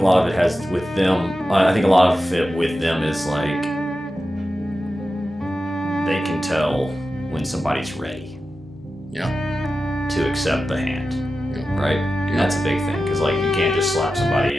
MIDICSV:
0, 0, Header, 1, 3, 480
1, 0, Start_track
1, 0, Tempo, 855920
1, 548, Tempo, 791557
1, 1033, Time_signature, 6, 3, 24, 8
1, 2468, Tempo, 851064
1, 5348, Tempo, 810811
1, 6788, Tempo, 839161
1, 7748, Tempo, 798935
1, 8431, End_track
2, 0, Start_track
2, 0, Title_t, "Cello"
2, 0, Program_c, 0, 42
2, 0, Note_on_c, 0, 58, 55
2, 332, Note_on_c, 0, 63, 52
2, 340, Note_off_c, 0, 58, 0
2, 801, Note_on_c, 0, 62, 59
2, 810, Note_off_c, 0, 63, 0
2, 1038, Note_off_c, 0, 62, 0
2, 1050, Note_on_c, 0, 60, 65
2, 1761, Note_on_c, 0, 62, 62
2, 1770, Note_off_c, 0, 60, 0
2, 2468, Note_off_c, 0, 62, 0
2, 2471, Note_on_c, 0, 56, 61
2, 3176, Note_on_c, 0, 62, 65
2, 3185, Note_off_c, 0, 56, 0
2, 3881, Note_off_c, 0, 62, 0
2, 3885, Note_on_c, 0, 60, 48
2, 4597, Note_off_c, 0, 60, 0
2, 5338, Note_on_c, 0, 63, 60
2, 5576, Note_on_c, 0, 62, 65
2, 5585, Note_off_c, 0, 63, 0
2, 6058, Note_on_c, 0, 60, 64
2, 6067, Note_off_c, 0, 62, 0
2, 6773, Note_off_c, 0, 60, 0
2, 6777, Note_on_c, 0, 62, 69
2, 7510, Note_on_c, 0, 67, 78
2, 7519, Note_off_c, 0, 62, 0
2, 8218, Note_off_c, 0, 67, 0
2, 8222, Note_on_c, 0, 65, 74
2, 8431, Note_off_c, 0, 65, 0
2, 8431, End_track
3, 0, Start_track
3, 0, Title_t, "Grand piano"
3, 0, Program_c, 1, 0
3, 0, Control_c, 1, 64, 127
3, 0, Note_on_c, 1, 39, 39
3, 0, Note_on_c, 1, 46, 30
3, 64, Note_on_c, 1, 55, 31
3, 65, Note_on_c, 1, 51, 32
3, 71, Note_on_c, 1, 58, 33
3, 219, Note_off_c, 1, 46, 0
3, 290, Note_off_c, 1, 55, 0
3, 291, Note_off_c, 1, 51, 0
3, 293, Note_off_c, 1, 58, 0
3, 318, Note_on_c, 1, 51, 31
3, 318, Note_on_c, 1, 55, 32
3, 319, Note_on_c, 1, 58, 33
3, 526, Note_off_c, 1, 51, 0
3, 527, Note_off_c, 1, 55, 0
3, 527, Note_off_c, 1, 58, 0
3, 542, Note_on_c, 1, 51, 32
3, 781, Note_off_c, 1, 51, 0
3, 790, Note_on_c, 1, 51, 28
3, 795, Note_on_c, 1, 55, 34
3, 797, Note_on_c, 1, 58, 34
3, 1008, Note_off_c, 1, 51, 0
3, 1009, Note_off_c, 1, 39, 0
3, 1011, Note_off_c, 1, 55, 0
3, 1012, Note_off_c, 1, 58, 0
3, 1042, Control_c, 1, 64, 0
3, 1042, Note_on_c, 1, 41, 48
3, 1132, Control_c, 1, 64, 127
3, 1287, Note_on_c, 1, 53, 36
3, 1531, Note_on_c, 1, 50, 34
3, 1531, Note_on_c, 1, 62, 40
3, 1534, Note_on_c, 1, 56, 33
3, 1661, Note_off_c, 1, 53, 0
3, 1735, Note_off_c, 1, 50, 0
3, 1735, Note_off_c, 1, 62, 0
3, 1737, Note_off_c, 1, 56, 0
3, 1764, Note_on_c, 1, 50, 36
3, 1764, Note_on_c, 1, 62, 39
3, 1766, Note_on_c, 1, 56, 37
3, 1970, Note_off_c, 1, 50, 0
3, 1970, Note_off_c, 1, 62, 0
3, 1971, Note_off_c, 1, 56, 0
3, 2005, Note_on_c, 1, 50, 38
3, 2225, Note_off_c, 1, 50, 0
3, 2234, Note_on_c, 1, 50, 33
3, 2238, Note_on_c, 1, 56, 35
3, 2239, Note_on_c, 1, 62, 43
3, 2447, Note_off_c, 1, 41, 0
3, 2448, Note_off_c, 1, 50, 0
3, 2450, Note_off_c, 1, 56, 0
3, 2451, Note_off_c, 1, 62, 0
3, 2476, Note_on_c, 1, 41, 49
3, 2478, Control_c, 1, 64, 0
3, 2577, Control_c, 1, 64, 127
3, 2714, Note_on_c, 1, 50, 39
3, 2944, Note_on_c, 1, 56, 38
3, 2949, Note_on_c, 1, 60, 40
3, 3097, Note_off_c, 1, 50, 0
3, 3165, Note_off_c, 1, 56, 0
3, 3167, Note_off_c, 1, 60, 0
3, 3170, Note_off_c, 1, 41, 0
3, 3185, Note_on_c, 1, 43, 51
3, 3199, Control_c, 1, 64, 0
3, 3302, Control_c, 1, 64, 127
3, 3427, Note_on_c, 1, 53, 36
3, 3664, Note_on_c, 1, 55, 29
3, 3669, Note_on_c, 1, 59, 29
3, 3803, Note_off_c, 1, 53, 0
3, 3876, Note_off_c, 1, 43, 0
3, 3877, Note_off_c, 1, 55, 0
3, 3880, Note_off_c, 1, 59, 0
3, 3908, Control_c, 1, 64, 0
3, 3911, Note_on_c, 1, 36, 36
3, 3997, Control_c, 1, 64, 127
3, 4144, Note_on_c, 1, 43, 31
3, 4383, Note_on_c, 1, 51, 28
3, 4385, Note_on_c, 1, 55, 26
3, 4390, Note_on_c, 1, 60, 31
3, 4525, Note_off_c, 1, 43, 0
3, 4599, Note_off_c, 1, 51, 0
3, 4600, Note_off_c, 1, 55, 0
3, 4602, Note_off_c, 1, 60, 0
3, 4622, Note_on_c, 1, 51, 29
3, 4624, Note_on_c, 1, 55, 25
3, 4629, Note_on_c, 1, 60, 30
3, 4842, Note_off_c, 1, 51, 0
3, 4843, Note_off_c, 1, 55, 0
3, 4846, Note_off_c, 1, 60, 0
3, 4866, Note_on_c, 1, 51, 28
3, 5106, Note_off_c, 1, 51, 0
3, 5115, Note_on_c, 1, 51, 23
3, 5115, Note_on_c, 1, 55, 24
3, 5121, Note_on_c, 1, 60, 26
3, 5329, Note_off_c, 1, 51, 0
3, 5329, Note_off_c, 1, 55, 0
3, 5330, Note_off_c, 1, 36, 0
3, 5332, Note_off_c, 1, 60, 0
3, 5338, Note_on_c, 1, 36, 48
3, 5339, Note_on_c, 1, 24, 46
3, 5361, Control_c, 1, 64, 0
3, 5471, Control_c, 1, 64, 127
3, 6072, Note_on_c, 1, 51, 37
3, 6072, Note_on_c, 1, 55, 39
3, 6074, Note_on_c, 1, 60, 41
3, 6758, Note_off_c, 1, 36, 0
3, 6759, Note_off_c, 1, 24, 0
3, 6765, Note_off_c, 1, 51, 0
3, 6765, Note_off_c, 1, 55, 0
3, 6766, Note_off_c, 1, 60, 0
3, 6789, Note_on_c, 1, 43, 55
3, 6792, Note_on_c, 1, 31, 44
3, 6799, Control_c, 1, 64, 0
3, 6883, Control_c, 1, 64, 127
3, 7518, Note_on_c, 1, 53, 36
3, 7518, Note_on_c, 1, 59, 42
3, 7519, Note_on_c, 1, 55, 40
3, 8204, Note_off_c, 1, 43, 0
3, 8204, Note_off_c, 1, 53, 0
3, 8204, Note_off_c, 1, 59, 0
3, 8205, Note_off_c, 1, 31, 0
3, 8205, Note_off_c, 1, 55, 0
3, 8228, Note_on_c, 1, 24, 51
3, 8230, Note_on_c, 1, 36, 58
3, 8239, Control_c, 1, 64, 0
3, 8340, Control_c, 1, 64, 127
3, 8431, Note_off_c, 1, 24, 0
3, 8431, Note_off_c, 1, 36, 0
3, 8431, End_track
0, 0, End_of_file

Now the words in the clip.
lot of it has with them. I think a lot of it with them is like they can tell when somebody's ready Yeah. to accept the hand. Yeah. Right. And that's a big thing because like you can't just slap somebody